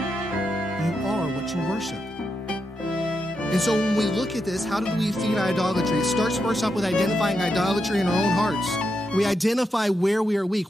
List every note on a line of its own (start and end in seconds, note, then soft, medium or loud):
0.00 0.30 C2 medium
0.00 0.30 C3 medium
0.00 0.28 G3 medium
0.00 0.29 E4 medium
0.00 0.34 F4 loud
0.00 0.33 G4 medium
0.00 0.29 C5 medium
0.00 0.33 E5 medium
0.31 0.92 G1 medium
0.31 0.92 G2 medium
0.31 0.90 G3 medium
0.31 0.80 E4 medium
0.31 0.90 F4 medium
0.31 0.93 B4 medium
0.31 0.91 B4 medium
0.31 0.94 F5 medium
0.79 0.94 D4 medium
0.93 2.15 C2 medium
0.93 2.15 C3 medium
0.93 1.86 C4 medium
0.93 1.97 E5 medium
0.93 1.48 E5 medium
1.56 2.14 G3 soft
1.56 2.15 E4 soft
1.56 2.15 C5 soft
1.56 1.90 A5 medium
1.88 2.18 G5 medium
2.19 3.35 C2 medium
2.19 3.34 C3 medium
2.48 2.56 G3 medium
2.48 2.56 G4 medium
2.48 2.56 G5 medium
2.78 3.36 E3 medium
2.78 3.34 G3 soft
2.78 3.36 E4 medium
2.78 3.34 E4 soft
2.78 3.34 C5 soft
2.78 3.36 E5 medium
3.37 3.95 D2 medium
3.37 4.24 D3 medium
3.37 3.95 D3 medium
3.37 3.93 F3 soft
3.37 4.24 D4 medium
3.37 3.93 F4 soft
3.37 3.93 B4 soft
3.37 4.24 D5 medium
3.97 4.54 C2 medium
3.97 4.54 C3 medium
3.97 4.52 G3 soft
3.97 4.52 E4 soft
3.97 4.53 C5 soft
4.55 5.71 A1 medium
4.55 5.71 A2 medium
4.55 5.76 E4 medium
4.85 5.13 E3 medium
4.85 4.93 E5 medium
5.14 5.73 C3 medium
5.14 5.71 A3 medium
5.14 5.71 E4 medium
5.14 5.73 C5 medium
5.14 5.71 C5 medium
5.74 6.32 B1 medium
5.74 6.61 B2 medium
5.74 6.32 B2 medium
5.74 6.30 G#3 medium
5.74 6.35 D4 medium
5.74 6.30 D4 medium
5.74 6.61 B4 loud
5.74 6.30 D5 medium
6.34 6.90 A1 medium
6.34 6.90 A2 medium
6.34 6.88 G3 medium
6.34 6.91 C4 medium
6.34 6.88 E4 medium
6.34 6.89 C5 medium
6.91 7.48 A1 medium
6.91 7.48 A2 medium
6.91 7.07 C#3 medium
6.91 7.46 A3 medium
6.91 7.52 C#4 medium
6.91 7.46 E4 medium
6.91 7.05 C#5 loud
6.91 7.47 C#5 medium
7.06 7.35 E3 medium
7.06 7.35 E5 medium
7.35 7.41 F#3 medium
7.35 7.52 F#5 medium
7.50 8.06 C#2 medium
7.50 8.06 C#3 medium
7.50 7.56 E3 medium
7.50 8.09 A3 medium
7.50 8.04 A3 medium
7.50 8.04 E4 medium
7.50 7.64 E5 medium
7.50 8.05 E5 medium
7.64 7.73 G#3 medium
7.64 7.96 G#5 medium
7.93 8.10 F#3 medium
7.93 8.09 F#5 medium
8.08 8.65 B1 medium
8.08 8.64 B2 medium
8.08 8.23 G#3 medium
8.08 8.67 D4 medium
8.08 8.62 D4 medium
8.08 8.62 E4 soft
8.08 8.63 E5 soft
8.08 8.24 G#5 loud
8.23 8.54 A3 medium
8.23 8.51 A5 medium
8.52 8.66 B3 medium
8.52 8.68 B5 medium
8.66 9.23 A1 medium
8.66 9.23 A2 medium
8.66 9.24 C#4 medium
8.66 9.21 C#4 soft
8.66 8.81 C#4 medium
8.66 9.21 E4 soft
8.66 9.21 E5 soft
8.66 8.82 C#6 medium
8.81 8.90 A3 medium
8.81 9.10 A5 medium
9.11 9.16 C#4 medium
9.11 9.24 C#6 medium
9.24 9.32 C#2 medium
9.24 9.32 C#3 medium
9.24 9.32 C#4 soft
9.24 9.32 E4 soft
9.24 9.32 E5 soft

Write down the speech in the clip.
You are what you worship. And so when we look at this, how do we feed idolatry? It starts first off with identifying idolatry in our own hearts. We identify where we are weak.